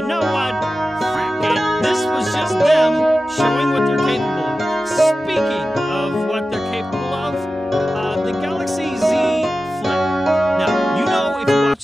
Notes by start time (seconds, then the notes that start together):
Already playing: G#3 C#4
0.20 G#2 D#4 F#4
0.61 D#3 F4
1.00 B3 F#4
1.40 D#3 G#4
1.50 A#4
1.56 G#4
1.81 B3 F#4
2.21 G#2
2.26 G#4
2.34 F#4
2.41 F4
2.50 F#4
2.60 D#3 D#4
2.99 B3
3.38 C#3 F4
3.77 G#3
3.98 F#4
4.18 C#3 D#4
4.58 G#3 F4
4.91 F4
4.97 C#3 D#4
5.36 G#3 C#4
5.73 C#3 C#4 F4
6.13 G#3
6.52 F#2 A#3 F#4
6.92 C#3 F4
7.33 F#3
7.72 C#3 F#4
7.80 F#4
7.88 F#4
7.96 F#4
8.03 F#4
8.10 F#4
8.15 F#3 F#4
8.24 F#4
8.33 F#4
8.41 F#4
8.50 F#4
8.56 C#4 F#4
8.68 F#4
8.77 F#4
8.84 F#4
8.92 F#4
8.99 A#3 D#4 F#4
9.08 F#4
9.15 F#4
9.23 F#4
9.43 C#3 F4
9.84 F#2 C#4 F#4
10.26 D#4
10.66 F#3 G#3 A#3 F4
11.06 F#4
11.47 C#3 G#4